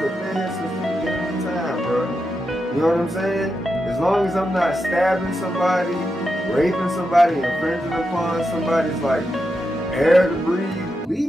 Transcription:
0, 0, Header, 1, 3, 480
1, 0, Start_track
1, 0, Key_signature, 5, "major"
1, 0, Tempo, 472441
1, 1323, Time_signature, 4, 2, 24, 8
1, 11227, End_track
2, 0, Start_track
2, 0, Title_t, "Clean electric guitar"
2, 0, Program_c, 0, 27
2, 0, Note_on_c, 0, 75, 94
2, 329, Note_off_c, 0, 75, 0
2, 362, Note_on_c, 0, 78, 83
2, 814, Note_off_c, 0, 78, 0
2, 852, Note_on_c, 0, 76, 78
2, 1076, Note_off_c, 0, 76, 0
2, 1083, Note_on_c, 0, 75, 77
2, 1311, Note_off_c, 0, 75, 0
2, 1811, Note_on_c, 0, 73, 78
2, 2487, Note_off_c, 0, 73, 0
2, 2524, Note_on_c, 0, 71, 93
2, 2752, Note_off_c, 0, 71, 0
2, 3715, Note_on_c, 0, 76, 89
2, 4170, Note_off_c, 0, 76, 0
2, 4205, Note_on_c, 0, 78, 80
2, 4655, Note_off_c, 0, 78, 0
2, 4688, Note_on_c, 0, 76, 93
2, 4914, Note_off_c, 0, 76, 0
2, 4922, Note_on_c, 0, 75, 77
2, 5150, Note_off_c, 0, 75, 0
2, 5639, Note_on_c, 0, 73, 80
2, 6320, Note_off_c, 0, 73, 0
2, 6364, Note_on_c, 0, 75, 99
2, 6815, Note_off_c, 0, 75, 0
2, 6840, Note_on_c, 0, 73, 87
2, 7070, Note_off_c, 0, 73, 0
2, 7554, Note_on_c, 0, 75, 96
2, 8009, Note_off_c, 0, 75, 0
2, 8043, Note_on_c, 0, 78, 88
2, 8494, Note_off_c, 0, 78, 0
2, 8530, Note_on_c, 0, 76, 83
2, 8755, Note_off_c, 0, 76, 0
2, 8760, Note_on_c, 0, 75, 76
2, 8990, Note_off_c, 0, 75, 0
2, 9489, Note_on_c, 0, 73, 85
2, 10165, Note_off_c, 0, 73, 0
2, 10204, Note_on_c, 0, 71, 96
2, 10432, Note_off_c, 0, 71, 0
2, 11227, End_track
3, 0, Start_track
3, 0, Title_t, "Ambient pad"
3, 0, Program_c, 1, 92
3, 0, Note_on_c, 1, 54, 78
3, 0, Note_on_c, 1, 58, 74
3, 0, Note_on_c, 1, 59, 70
3, 0, Note_on_c, 1, 63, 71
3, 0, Note_on_c, 1, 70, 85
3, 1283, Note_off_c, 1, 70, 0
3, 1321, Note_on_c, 1, 68, 86
3, 3203, Note_off_c, 1, 54, 0
3, 3205, Note_off_c, 1, 59, 0
3, 3205, Note_off_c, 1, 63, 0
3, 3223, Note_off_c, 1, 68, 0
3, 3240, Note_on_c, 1, 54, 77
3, 3240, Note_on_c, 1, 61, 69
3, 3240, Note_on_c, 1, 64, 72
3, 3241, Note_on_c, 1, 70, 86
3, 7043, Note_off_c, 1, 58, 0
3, 7043, Note_off_c, 1, 61, 0
3, 7043, Note_off_c, 1, 64, 0
3, 7044, Note_off_c, 1, 70, 0
3, 7083, Note_on_c, 1, 58, 72
3, 7083, Note_on_c, 1, 63, 72
3, 7083, Note_on_c, 1, 70, 85
3, 7084, Note_on_c, 1, 59, 72
3, 8984, Note_off_c, 1, 70, 0
3, 9004, Note_on_c, 1, 68, 85
3, 10881, Note_off_c, 1, 54, 0
3, 10885, Note_off_c, 1, 58, 0
3, 10885, Note_off_c, 1, 59, 0
3, 10885, Note_off_c, 1, 63, 0
3, 10904, Note_off_c, 1, 68, 0
3, 10921, Note_on_c, 1, 54, 75
3, 10922, Note_on_c, 1, 58, 72
3, 10922, Note_on_c, 1, 61, 74
3, 10922, Note_on_c, 1, 64, 70
3, 10922, Note_on_c, 1, 70, 86
3, 11227, Note_off_c, 1, 54, 0
3, 11227, Note_off_c, 1, 58, 0
3, 11227, Note_off_c, 1, 61, 0
3, 11227, Note_off_c, 1, 64, 0
3, 11227, Note_off_c, 1, 70, 0
3, 11227, End_track
0, 0, End_of_file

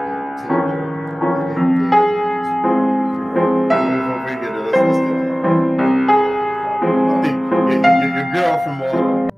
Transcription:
0, 0, Header, 1, 2, 480
1, 0, Start_track
1, 0, Key_signature, -4, "minor"
1, 0, Tempo, 715137
1, 1053, Time_signature, 6, 3, 24, 8
1, 2487, Tempo, 689655
1, 4887, Tempo, 710900
1, 6334, End_track
2, 0, Start_track
2, 0, Title_t, "Upright piano"
2, 0, Program_c, 0, 0
2, 0, Control_c, 0, 64, 127
2, 0, Note_on_c, 0, 37, 54
2, 0, Note_on_c, 0, 80, 75
2, 305, Note_off_c, 0, 80, 0
2, 331, Note_on_c, 0, 51, 35
2, 333, Note_on_c, 0, 53, 33
2, 335, Note_on_c, 0, 61, 42
2, 798, Note_off_c, 0, 51, 0
2, 800, Note_off_c, 0, 53, 0
2, 800, Note_off_c, 0, 61, 0
2, 812, Note_on_c, 0, 51, 34
2, 815, Note_on_c, 0, 53, 33
2, 818, Note_on_c, 0, 61, 39
2, 1030, Note_off_c, 0, 37, 0
2, 1046, Note_off_c, 0, 51, 0
2, 1048, Note_off_c, 0, 53, 0
2, 1049, Note_off_c, 0, 61, 0
2, 1050, Note_on_c, 0, 41, 53
2, 1062, Control_c, 0, 64, 0
2, 1177, Control_c, 0, 64, 127
2, 1289, Note_on_c, 0, 68, 74
2, 1769, Note_on_c, 0, 53, 38
2, 1771, Note_on_c, 0, 56, 37
2, 1773, Note_on_c, 0, 60, 42
2, 2233, Note_off_c, 0, 53, 0
2, 2234, Note_off_c, 0, 56, 0
2, 2235, Note_off_c, 0, 60, 0
2, 2251, Note_on_c, 0, 53, 42
2, 2254, Note_on_c, 0, 56, 38
2, 2256, Note_on_c, 0, 60, 44
2, 2458, Note_off_c, 0, 68, 0
2, 2459, Note_off_c, 0, 41, 0
2, 2481, Note_off_c, 0, 53, 0
2, 2482, Note_off_c, 0, 56, 0
2, 2484, Note_off_c, 0, 60, 0
2, 2485, Note_on_c, 0, 76, 85
2, 2494, Note_on_c, 0, 36, 60
2, 2495, Control_c, 0, 64, 0
2, 2612, Control_c, 0, 64, 127
2, 3184, Note_off_c, 0, 76, 0
2, 3201, Note_on_c, 0, 72, 64
2, 3215, Note_on_c, 0, 52, 44
2, 3217, Note_on_c, 0, 55, 38
2, 3218, Note_on_c, 0, 60, 47
2, 3675, Note_off_c, 0, 52, 0
2, 3677, Note_off_c, 0, 55, 0
2, 3677, Note_off_c, 0, 60, 0
2, 3688, Note_on_c, 0, 52, 49
2, 3694, Note_on_c, 0, 55, 41
2, 3697, Note_on_c, 0, 60, 50
2, 3715, Note_off_c, 0, 72, 0
2, 3903, Note_off_c, 0, 36, 0
2, 3919, Note_off_c, 0, 52, 0
2, 3923, Note_off_c, 0, 55, 0
2, 3924, Note_off_c, 0, 60, 0
2, 3935, Control_c, 0, 64, 0
2, 3935, Note_on_c, 0, 36, 65
2, 4062, Control_c, 0, 64, 127
2, 4143, Note_on_c, 0, 68, 72
2, 4651, Note_on_c, 0, 53, 42
2, 4654, Note_on_c, 0, 56, 42
2, 4659, Note_on_c, 0, 60, 49
2, 5113, Note_off_c, 0, 53, 0
2, 5115, Note_off_c, 0, 56, 0
2, 5117, Note_off_c, 0, 60, 0
2, 5128, Note_on_c, 0, 53, 42
2, 5130, Note_on_c, 0, 56, 39
2, 5132, Note_on_c, 0, 60, 49
2, 5325, Note_off_c, 0, 68, 0
2, 5340, Note_off_c, 0, 36, 0
2, 5350, Note_on_c, 0, 77, 83
2, 5357, Note_off_c, 0, 53, 0
2, 5358, Note_off_c, 0, 56, 0
2, 5359, Note_off_c, 0, 60, 0
2, 5367, Note_on_c, 0, 41, 58
2, 5372, Control_c, 0, 64, 0
2, 5479, Control_c, 0, 64, 127
2, 6083, Note_on_c, 0, 53, 39
2, 6088, Note_on_c, 0, 56, 34
2, 6089, Note_on_c, 0, 60, 43
2, 6294, Note_off_c, 0, 77, 0
2, 6334, Note_off_c, 0, 41, 0
2, 6334, Note_off_c, 0, 53, 0
2, 6334, Note_off_c, 0, 56, 0
2, 6334, Note_off_c, 0, 60, 0
2, 6334, End_track
0, 0, End_of_file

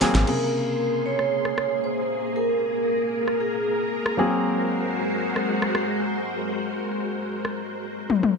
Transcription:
0, 0, Header, 1, 7, 480
1, 0, Start_track
1, 0, Key_signature, -5, "minor"
1, 0, Tempo, 521739
1, 250, Time_signature, 4, 2, 24, 8
1, 7713, End_track
2, 0, Start_track
2, 0, Title_t, "Vibraphone"
2, 0, Program_c, 0, 11
2, 259, Note_on_c, 0, 70, 89
2, 974, Note_on_c, 0, 73, 99
2, 996, Note_off_c, 0, 70, 0
2, 1692, Note_on_c, 0, 72, 91
2, 1713, Note_off_c, 0, 73, 0
2, 2171, Note_on_c, 0, 70, 92
2, 2185, Note_off_c, 0, 72, 0
2, 3132, Note_on_c, 0, 68, 75
2, 3159, Note_off_c, 0, 70, 0
2, 3814, Note_off_c, 0, 68, 0
2, 7713, End_track
3, 0, Start_track
3, 0, Title_t, "String machine"
3, 0, Program_c, 1, 50
3, 250, Note_on_c, 1, 58, 73
3, 250, Note_on_c, 1, 68, 66
3, 251, Note_on_c, 1, 84, 67
3, 2151, Note_off_c, 1, 84, 0
3, 2175, Note_on_c, 1, 70, 72
3, 3814, Note_off_c, 1, 58, 0
3, 3814, Note_off_c, 1, 68, 0
3, 3848, Note_on_c, 1, 56, 76
3, 3848, Note_on_c, 1, 66, 68
3, 3849, Note_on_c, 1, 72, 80
3, 7413, Note_off_c, 1, 56, 0
3, 7413, Note_off_c, 1, 66, 0
3, 7413, Note_off_c, 1, 72, 0
3, 7416, Note_off_c, 1, 70, 0
3, 7713, End_track
4, 0, Start_track
4, 0, Title_t, "Grand piano"
4, 0, Program_c, 2, 0
4, 4, Note_on_c, 2, 54, 78
4, 9, Note_on_c, 2, 58, 73
4, 11, Note_on_c, 2, 60, 71
4, 13, Note_on_c, 2, 68, 89
4, 219, Note_off_c, 2, 54, 0
4, 221, Note_off_c, 2, 58, 0
4, 222, Note_off_c, 2, 60, 0
4, 224, Note_off_c, 2, 68, 0
4, 243, Note_on_c, 2, 49, 64
4, 251, Note_on_c, 2, 58, 57
4, 257, Note_on_c, 2, 48, 59
4, 262, Note_on_c, 2, 68, 69
4, 3819, Note_off_c, 2, 49, 0
4, 3823, Note_off_c, 2, 58, 0
4, 3826, Note_off_c, 2, 48, 0
4, 3828, Note_off_c, 2, 68, 0
4, 3838, Note_on_c, 2, 54, 66
4, 3846, Note_on_c, 2, 58, 63
4, 3852, Note_on_c, 2, 60, 61
4, 3857, Note_on_c, 2, 68, 76
4, 7444, Note_off_c, 2, 54, 0
4, 7448, Note_off_c, 2, 58, 0
4, 7451, Note_off_c, 2, 60, 0
4, 7453, Note_off_c, 2, 68, 0
4, 7713, End_track
5, 0, Start_track
5, 0, Title_t, "Fingered electric bass"
5, 0, Program_c, 3, 33
5, 131, Note_on_c, 3, 32, 103
5, 204, Note_off_c, 3, 32, 0
5, 7713, End_track
6, 0, Start_track
6, 0, Title_t, "Muted fingered electric bass strokes"
6, 8, Note_on_c, 9, 29, 44
6, 100, Note_off_c, 9, 29, 0
6, 7713, End_track
7, 0, Start_track
7, 0, Title_t, "Drums"
7, 9, Note_on_c, 9, 38, 84
7, 9, Note_on_c, 9, 46, 93
7, 9, Note_on_c, 9, 82, 82
7, 101, Note_off_c, 9, 38, 0
7, 101, Note_off_c, 9, 46, 0
7, 101, Note_off_c, 9, 82, 0
7, 136, Note_on_c, 9, 38, 95
7, 136, Note_on_c, 9, 42, 55
7, 136, Note_on_c, 9, 82, 43
7, 228, Note_off_c, 9, 38, 0
7, 228, Note_off_c, 9, 42, 0
7, 228, Note_off_c, 9, 82, 0
7, 252, Note_on_c, 9, 49, 75
7, 344, Note_off_c, 9, 49, 0
7, 1095, Note_on_c, 9, 37, 51
7, 1187, Note_off_c, 9, 37, 0
7, 1336, Note_on_c, 9, 37, 63
7, 1428, Note_off_c, 9, 37, 0
7, 1451, Note_on_c, 9, 37, 69
7, 1543, Note_off_c, 9, 37, 0
7, 3014, Note_on_c, 9, 37, 51
7, 3106, Note_off_c, 9, 37, 0
7, 3733, Note_on_c, 9, 37, 68
7, 3825, Note_off_c, 9, 37, 0
7, 4932, Note_on_c, 9, 37, 58
7, 5024, Note_off_c, 9, 37, 0
7, 5173, Note_on_c, 9, 37, 67
7, 5265, Note_off_c, 9, 37, 0
7, 5288, Note_on_c, 9, 37, 69
7, 5380, Note_off_c, 9, 37, 0
7, 6852, Note_on_c, 9, 37, 58
7, 6944, Note_off_c, 9, 37, 0
7, 7450, Note_on_c, 9, 48, 57
7, 7542, Note_off_c, 9, 48, 0
7, 7574, Note_on_c, 9, 48, 57
7, 7666, Note_off_c, 9, 48, 0
7, 7713, End_track
0, 0, End_of_file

